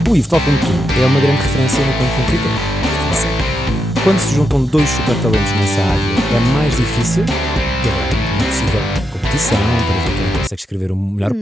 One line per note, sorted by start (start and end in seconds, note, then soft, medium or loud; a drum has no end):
0.05 kick loud
0.05 open hi-hat loud
0.33 0.59 C2 medium
0.33 0.60 C3 loud
0.33 0.61 G3 loud
0.33 0.61 C4 loud
0.33 open hi-hat medium
0.61 0.87 A1 medium
0.61 0.84 A2 medium
0.61 0.84 E3 medium
0.61 snare loud
0.61 open hi-hat medium
0.89 1.68 G2 medium
0.89 1.72 G3 medium
0.89 1.72 D4 medium
0.89 1.72 G4 loud
0.89 kick loud
0.89 crash medium
1.45 kick medium
1.45 open hi-hat medium
1.71 2.24 A1 medium
1.71 2.26 A2 medium
1.71 2.27 E3 loud
1.71 2.28 A3 loud
1.71 snare loud
1.71 open hi-hat medium
2.00 open hi-hat medium
2.27 2.54 A1 medium
2.27 2.55 A2 medium
2.27 2.55 E3 loud
2.27 2.56 A3 loud
2.27 kick loud
2.27 open hi-hat medium
2.55 2.81 G1 loud
2.55 2.83 G2 medium
2.55 2.82 D3 medium
2.55 2.83 G3 loud
2.55 open hi-hat soft
2.83 3.09 D2 medium
2.83 3.10 D3 medium
2.83 3.11 A3 loud
2.83 3.11 D4 loud
2.83 snare loud
2.83 open hi-hat medium
3.11 3.37 A1 medium
3.11 3.38 A2 loud
3.11 3.38 E3 medium
3.11 3.39 A3 loud
3.11 open hi-hat medium
3.39 3.65 C2 loud
3.39 3.67 C3 medium
3.39 3.67 G3 medium
3.39 3.67 C4 loud
3.39 kick medium
3.39 open hi-hat medium
3.67 3.93 A1 medium
3.67 3.90 A2 medium
3.67 3.90 E3 medium
3.67 kick medium
3.67 open hi-hat medium
3.94 4.20 A1 medium
3.94 4.22 A2 loud
3.94 4.22 E3 medium
3.94 4.23 A3 loud
3.94 snare loud
3.94 open hi-hat medium
4.21 4.48 A1 medium
4.21 4.45 A2 medium
4.21 4.45 E3 medium
4.21 open hi-hat medium
4.51 kick loud
4.51 open hi-hat medium
4.77 5.04 C2 medium
4.77 5.05 C3 medium
4.77 5.05 G3 loud
4.77 5.05 C4 loud
4.77 open hi-hat medium
5.04 5.31 A1 medium
5.04 5.28 A2 medium
5.04 5.29 E3 medium
5.04 snare loud
5.04 open hi-hat medium
5.33 6.13 G2 loud
5.33 6.16 G3 loud
5.33 6.16 D4 medium
5.33 6.16 G4 loud
5.33 kick loud
5.33 open hi-hat medium
5.62 open hi-hat medium
5.89 kick medium
5.89 open hi-hat medium
6.16 6.68 A1 medium
6.16 6.72 A2 loud
6.16 6.72 E3 loud
6.16 6.72 A3 loud
6.16 snare loud
6.16 open hi-hat medium
6.45 open hi-hat medium
6.72 6.98 A1 medium
6.72 6.99 A2 medium
6.72 7.00 E3 medium
6.72 7.01 A3 medium
6.72 kick loud
6.72 ride medium
7.00 7.26 A1 medium
7.00 7.23 A2 medium
7.00 7.23 E3 medium
7.00 ride medium
7.27 7.54 D2 medium
7.27 7.56 D3 medium
7.27 7.56 A3 loud
7.27 7.57 D4 loud
7.27 snare loud
7.27 ride medium
7.43 snare soft
7.56 8.08 C2 medium
7.56 8.11 C3 medium
7.56 8.11 G3 medium
7.56 8.12 C4 loud
7.56 kick loud
7.56 ride medium
7.84 ride medium
8.11 8.37 A1 loud
8.11 8.39 A2 medium
8.11 8.40 E3 medium
8.11 8.40 A3 medium
8.11 kick loud
8.11 ride medium
8.38 8.65 C2 medium
8.38 8.67 C3 medium
8.38 8.67 G3 medium
8.38 8.67 C4 loud
8.38 snare loud
8.38 ride medium
8.68 8.94 G1 medium
8.68 8.95 G2 medium
8.68 8.95 D3 medium
8.68 8.96 G3 medium
8.68 kick loud
8.68 ride medium
8.96 muted picked electric bass stroke soft
8.96 muted distorted electric guitar stroke medium
8.96 kick loud
8.96 ride loud
9.23 9.49 A1 medium
9.23 9.52 A2 medium
9.23 9.52 E3 loud
9.23 9.53 A3 loud
9.23 kick medium
9.23 ride medium
9.51 10.03 E2 loud
9.51 10.06 E3 medium
9.51 10.07 B3 medium
9.51 10.07 E4 medium
9.51 snare loud
9.51 ride loud
9.66 snare soft
9.79 ride medium
10.06 10.33 G1 loud
10.06 10.34 G2 medium
10.06 10.34 D3 loud
10.06 10.34 G3 loud
10.06 kick medium
10.06 ride medium
10.34 10.47 C2 medium
10.34 10.47 C3 medium
10.34 10.47 G3 medium
10.34 10.47 C4 medium
10.34 kick loud
10.34 ride medium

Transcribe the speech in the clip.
O Ivo, tal como tu, é uma grande referência enquanto compositor em Portugal. Sim. Quando se juntam dois super talentos nessa área, é mais difícil, pela, por uma possível competição, para ver quem consegue escrever o melhor Não.